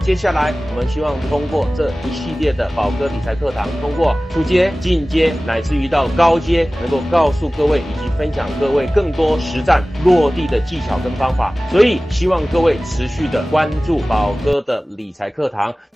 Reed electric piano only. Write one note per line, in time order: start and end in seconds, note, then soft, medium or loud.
0.32 0.43 F#5 loud
0.45 0.69 D5 medium
0.72 0.83 B4 medium
0.86 1.10 A4 medium
1.12 1.23 F#4 medium
1.26 1.48 D4 medium
1.49 2.00 F#3 medium
1.49 2.00 G#3 medium
1.49 1.64 B3 medium
1.49 2.01 D4 medium
1.61 1.64 A#3 medium
1.65 2.81 B3 medium
3.10 3.61 F#3 medium
3.10 3.61 A3 medium
3.10 3.62 C#4 medium
3.10 3.62 D#4 medium
3.68 3.92 D5 medium
3.94 4.06 B4 loud
4.08 4.32 B4 loud
4.34 4.72 B4 medium
4.71 5.23 F#3 medium
4.71 5.23 A3 medium
4.71 5.23 C#4 medium
4.71 5.23 D#4 medium
5.24 5.49 F#3 medium
5.24 5.49 A3 medium
5.24 5.49 C#4 medium
5.24 5.49 D#4 medium
5.51 5.53 C5 medium
5.55 5.67 C#5 loud
5.69 5.94 G#4 medium
5.96 6.08 F#4 loud
6.05 6.08 C5 medium
6.09 6.34 C#5 medium
6.36 6.48 G#4 medium
6.45 7.08 F#3 medium
6.45 7.08 G#3 soft
6.45 7.08 B3 soft
6.45 7.08 D4 medium
6.49 6.74 F#4 medium
6.72 6.73 C5 medium
6.76 6.88 C#5 loud
6.90 7.15 G#4 medium
7.12 7.25 F#3 medium
7.12 7.25 G#3 medium
7.12 7.26 B3 medium
7.12 7.26 C#4 medium
7.12 7.28 F#4 medium
7.29 7.67 G#4 medium
7.93 7.97 A#4 medium
7.98 8.09 B4 loud
8.07 8.69 F#3 medium
8.07 8.69 G#3 medium
8.07 8.70 B3 medium
8.07 8.70 D4 medium
8.07 8.35 E5 medium
8.38 8.49 F#5 medium
8.51 8.63 E5 medium
8.64 8.76 F#5 medium
8.74 8.86 F#3 medium
8.74 8.87 G#3 medium
8.74 8.87 B3 medium
8.74 8.87 D4 medium
8.78 9.54 E5 loud
9.69 10.82 F#3 medium
9.69 10.82 A3 medium
9.69 10.82 C#4 medium
9.69 10.82 D#4 medium
10.07 10.10 F5 medium
10.12 10.37 F#5 loud
10.39 10.51 A5 loud
10.48 10.51 F5 medium
10.53 10.77 F#5 loud
10.79 10.91 A5 medium
10.88 10.91 F5 medium
10.93 11.17 F#5 loud
11.20 11.31 A5 medium
11.29 12.43 F#3 medium
11.29 12.43 A3 medium
11.29 12.43 C#4 medium
11.29 12.43 D#4 medium
11.29 11.32 F5 medium
11.34 11.58 F#5 medium
11.60 11.72 A5 loud
11.74 12.49 A4 medium
11.74 12.51 F#5 loud
12.82 12.93 B5 loud
12.91 13.15 A3 medium
12.91 13.15 B3 medium
12.91 13.16 D4 medium
12.91 13.16 F4 medium
12.95 13.19 G#5 medium
13.18 14.04 G#3 medium
13.18 14.04 A#3 medium
13.18 14.04 C#4 medium
13.18 14.04 E4 medium
13.22 13.33 F#5 loud
13.36 13.60 D#5 medium
13.62 13.73 C#5 loud
13.77 14.00 G#4 loud
14.03 14.14 F#4 loud
14.15 14.40 D#4 loud
14.43 14.53 C#4 medium